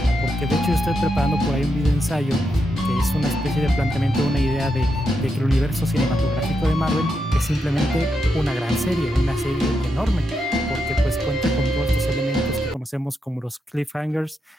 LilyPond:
<<
  \new Staff \with { instrumentName = "Lead electric guitar" } { \time 4/4 \key d \minor \tempo 4 = 132 f''8 g''8 gis''2 r4 | r2 cis'''8 a''4 g''8 | f''8 g''8 a''2 r4 | r4 cis''4 g''8 cis'''4 d'''8 |
r4 g''16 f''16 d''16 c''16 a'16 g'16 f'4.~ | f'4. r4 f''4 f''8 | d''8 c''8 c''2. | }
  \new Staff \with { instrumentName = "Distorted electric guitar" } { \clef bass \time 4/4 \key d \minor <bes, f>8 <bes, f>8 <bes, f>8 <bes, f>8 <bes, g>8 <bes, g>8 <bes, f>8 <bes, f>8 | <a, e>8 <a, e>8 <a, e>8 <a, e>8 <a, fis>8 <a, fis>8 <a, e>8 <a, e>8 | <d, a,>8 <d, a,>8 <d, a,>8 <d, a,>8 <d, b,>8 <d, b,>8 <d, a,>8 <d, a,>8 | <a, e>8 <a, e>8 <a, e>8 <a, e>8 <a, fis>8 <a, fis>8 <a, e>8 <a, e>8 |
r1 | r1 | r1 | }
  \new Staff \with { instrumentName = "Fingered electric bass" } { \clef bass \time 4/4 \key d \minor bes,,4 g,,4 gis,,4 bes,,4 | a,,8 r8 fis,,4 g,,4 a,,4 | d,,4 e,,4 f,,4 g,,8 r8 | a,,4 bes,,4 a,,4 e,8 r8 |
d,,4 c,4 a,,8 r8 d,,4 | d,,4 c,4 a,,8 r8 d,,4 | d,,4 c,4 a,,8 r8 d,,4 | }
  \new DrumStaff \with { instrumentName = "Drums" } \drummode { \time 4/4 <hh bd>8 hh8 <hh sn>8 <hh bd>8 hh8 <hh bd>8 <hh sn>8 hh8 | <hh bd>8 hh8 <hh sn>8 <hh bd>8 hh8 <hh bd>8 <hh sn>8 hh8 | <hh bd>8 hh8 <hh sn>8 <hh bd>8 hh8 <hh bd>8 <hh sn>8 hh8 | <hh bd>8 hh8 <hh sn>8 <hh bd>8 hh8 <hh bd>8 <hh sn>8 hh8 |
<cymc bd>8 cymr8 <cymr sn>8 cymr8 <bd cymr>8 cymr8 <cymr sn>8 cymr8 | <bd cymr>8 cymr8 <cymr sn>8 cymr8 <bd cymr>8 cymr8 <cymr sn>8 cymr8 | <bd cymr>8 cymr8 <cymr sn>8 cymr8 <bd cymr>8 cymr8 <cymr sn>8 cymr8 | }
>>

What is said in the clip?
porque de hecho yo estoy preparando por ahí un video ensayo que es una especie de planteamiento, una idea de, de, que el universo cinematográfico de Marvel es simplemente una gran serie, una serie enorme, porque pues cuenta con todos estos elementos que conocemos como los cliffhangers,